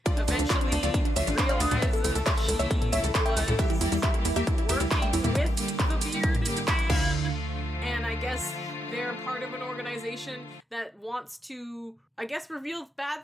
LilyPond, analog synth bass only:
\new Staff \with { instrumentName = "Analog synth bass" } { \clef bass \time 4/4 \key d \minor \tempo 4 = 136 r8 d,16 d,16 r8 d,16 d,16 r8 d,16 a,,16 r8 d,16 d,16 | r8 cis,16 cis,16 r8 cis,16 cis,16 r8 cis,16 cis,16 r8 cis,16 cis,16 | r8 e,16 e,16 r8 e,16 e,16 r8 e,16 d,16 r8 e,16 e,16 | r2. r8 d,8~ |
d,2. r4 | r1 | }